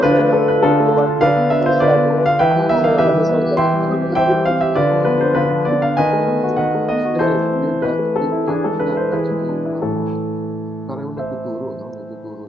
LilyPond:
<<
  \new Staff \with { instrumentName = "Grand piano" } { \time 4/4 \key a \minor \tempo 4 = 99 << { <d' f' b'>8 a'16 b'16 <d' f' a'>4 <b' d'' f''>8 e''16 c''16 <f' b' d''>8. f''16 | <b' e'' g''>8 e''16 f''16 <g' b' e''>4 <e'' g'' c'''>4 <c'' e'' g''>8 f''16 e''16 | <f' b' d''>8 b'16 c''16 <d' f' b'>8 d''16 f''16 <b' dis'' gis''>4 <b' dis'' fis''>8 dis''8 | <e' a' c''>4 b'8 a'8 <d' e' gis'>16 a'16 b'16 c''16 <e' gis' b'>4 |
a'1 | } \\ { r1 | r1 | r1 | r1 |
r2 <c'' e''>2 | } >> }
  \new Staff \with { instrumentName = "Grand piano" } { \time 4/4 \key a \minor d16 a16 d'16 f'16 d16 a16 d'16 f'16 d16 b16 d'16 f'16 d16 b16 d'16 f'16 | e16 g16 b16 g'16 e16 g16 b16 g'16 e16 g16 c'16 g'16 e16 g16 c'16 g'16 | d16 f16 b16 d'16 d16 f16 b16 d'16 dis16 a16 b16 fis'16 dis16 a16 b16 fis'16 | e16 a16 c'16 e'16 e16 a16 c'16 e'16 e16 gis16 d'16 e'16 e16 gis16 d'16 e'16 |
<a, e>1 | }
>>